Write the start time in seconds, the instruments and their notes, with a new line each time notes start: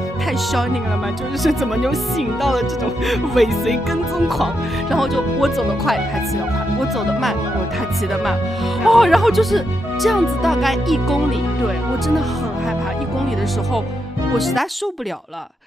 Already playing: viola section A#3, violin section F#4 F#5, trumpet section C#5
0.13 double bass section F#1, cello section F#2, viola section A#3, violin section F#4 F#5, trumpet section B4
0.30 double bass section F#1, cello section F#2, viola section A#3, violin section F#4 F#5, trumpet section A#4
0.48 double bass section F#1, cello section F#2, viola section A#3, violin section F#4 F#5
0.65 double bass section F#1, cello section F#2, viola section A#3, violin section F#4 F#5, trumpet section G#4
0.83 double bass section F#1, cello section F#2, viola section A#3, violin section F#4 F#5, trumpet section F#4
1.00 double bass section F#1, cello section F#2, viola section A#3, violin section F#4 F#5
1.12 trumpet section E4
1.16 double bass section F#1, cello section F#2, violin section F#4 F#5, trumpet section F#4
1.21 viola section A#3
1.35 double bass section B1, cello section B2, viola section B3, trumpet section D#4, violin section F#4 F#5
1.54 double bass section B1, cello section B2, viola section B3, violin section F#4 F#5
1.71 double bass section B1, cello section B2, viola section B3, violin section F#4 F#5, trumpet section F#4
1.89 double bass section B1, cello section B2, viola section B3, violin section F#4 F#5, trumpet section G#4
2.06 double bass section B1, cello section B2, viola section B3, violin section F#4 F#5
2.24 double bass section B1, cello section B2, viola section B3, violin section F#4 F#5, trumpet section A#4
2.41 double bass section B1, cello section B2, viola section B3, violin section F#4 F#5, trumpet section B4
2.59 double bass section B1, cello section B2, viola section B3, violin section F#4 F#5
2.77 double bass section B1, cello section B2, viola section B3, violin section F#4 F#5, trumpet section C#5
2.95 double bass section B1, cello section B2, viola section B3, violin section F#4 F#5, trumpet section B4
3.12 double bass section B1, cello section B2, viola section B3, violin section F#4 F#5
3.23 trumpet section G#4
3.30 double bass section B1, cello section B2, viola section B3, violin section F#4 F#5, trumpet section A#4
3.48 double bass section E1, cello section E2, viola section G#3, violin section E4 G#5, trumpet section B4
3.65 double bass section E1, cello section E2, viola section G#3, violin section E4 G#5
3.82 double bass section E1, cello section E2, viola section G#3, violin section E4 G#5, trumpet section G#4
4.00 double bass section E1, cello section E2, viola section G#3, violin section E4 G#5, trumpet section B4
4.18 double bass section E1, cello section E2, viola section G#3, violin section E4 G#5
4.36 double bass section E1, cello section E2, viola section G#3, violin section E4 G#5, trumpet section A#4
4.54 double bass section E1, cello section E2, viola section G#3, violin section E4 G#5, trumpet section G#4
4.71 double bass section E1, cello section E2, viola section G#3, violin section E4 G#5
4.89 double bass section E1, cello section E2, viola section G#3, violin section E4 G#5, trumpet section F#4
5.06 double bass section E1, cello section E2, viola section G#3, violin section E4 G#5, trumpet section B4
5.24 double bass section E1, cello section E2, viola section G#3, violin section E4 G#5
5.41 double bass section E1, cello section E2, viola section G#3, violin section E4 G#5, trumpet section C#5
5.59 double bass section C#2, cello section C#2, viola section G#3, violin section E4 G#5
5.77 cello section C#2, double bass section C#2, viola section G#3, violin section E4 G#5
5.88 trumpet section E5
5.95 double bass section C#2, cello section C#2, viola section G#3, violin section E4 G#5, trumpet section F#5
6.12 double bass section C#2, cello section C#2, viola section G#3, violin section E4 G#5, trumpet section G#5
6.29 double bass section C#2, cello section C#2, viola section G#3, violin section E4 G#5
6.41 trumpet section F#5
6.47 double bass section C#2, cello section C#2, viola section G#3, violin section E4 G#5, trumpet section E5
6.65 double bass section C#2, cello section C#2, viola section G#3, violin section E4 G#5, trumpet section E5
6.82 double bass section C#2, cello section C#2, viola section G#3, violin section E4 G#5
6.93 trumpet section F#5
7.00 cello section C#2, double bass section C#2, viola section G#3, violin section E4 G#5, trumpet section E5
7.18 double bass section C#2, cello section C#2, viola section G#3, violin section E4 G#5, trumpet section C#5
7.35 cello section C#2, double bass section C#2, viola section G#3, violin section E4 G#5
7.46 trumpet section F#5
7.53 cello section C#2, double bass section C#2, viola section G#3, violin section E4 G#5, trumpet section E5
7.70 double bass section F#1, cello section F#2, viola section A#3, violin section F#4 F#5, trumpet section D#5
7.89 double bass section F#1, cello section F#2, viola section A#3, violin section F#4 F#5
8.05 double bass section F#1, cello section F#2, viola section A#3, trumpet section C#5, violin section F#5
8.09 violin section F#4
8.24 double bass section F#1, cello section F#2, viola section A#3, violin section F#4 F#5
8.41 double bass section F#1, cello section F#2, viola section A#3, violin section F#4 F#5
8.58 double bass section F#1, cello section F#2, viola section A#3, violin section F#4 F#5, trumpet section B4
8.76 double bass section F#1, cello section F#2, viola section A#3, violin section F#4 F#5, trumpet section C#5
8.93 double bass section F#1, cello section F#2, viola section A#3, violin section F#4 F#5
9.11 double bass section F#1, cello section F#2, viola section A#3, violin section F#4 F#5
9.29 double bass section F#1, cello section F#2, viola section A#3, violin section F#4 F#5
9.47 double bass section F#1, cello section F#2, viola section A#3, violin section F#4 F#5
9.65 double bass section F#1, cello section F#2, viola section A#3, violin section F#4 F#5
9.83 double bass section B1, cello section B2, viola section B3, violin section F#4 F#5, trumpet section D#5
10.19 trumpet section C#5
10.36 viola section B3, violin section F#4 F#5, trumpet section B4
10.73 trumpet section C#5
10.90 viola section B3, violin section F#4 F#5, trumpet section B4
11.26 trumpet section A#4
11.44 trumpet section G#4
11.72 trumpet section F#4
11.80 trumpet section A#4
11.97 double bass section E1, cello section E2, viola section B3, violin section E4 G#5, trumpet section G#4
12.34 trumpet section F#4
12.51 double bass section E1, cello section E2, viola section B3, trumpet section E4, violin section E4 G#5
12.88 trumpet section G#4
13.06 double bass section G1, cello section G2, viola section B3, violin section D4 G5, trumpet section F4
13.62 violin section D4
13.82 violin section C4
14.01 violin section B3
14.16 double bass section C2, timpani C3, trombone section C3 C4, french horn section D#3, cello section D#3, clarinet C4, viola section D#4, violin section D#5, flute D#5, trumpet section G5
14.35 double bass section C2
14.43 cello section F3, french horn section F3, viola section F4, violin section F5, flute F5
14.52 french horn section G3, cello section G3, viola section G4, violin section G5, flute G5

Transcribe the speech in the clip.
太 shining 了吗？就是怎么就吸引到了这种尾随跟踪狂？然后就我走得快，他骑得快；我走得慢，我他骑得慢。哦，然后就是这样子，大概一公里，对我真的很害怕。一公里的时候，我实在受不了了。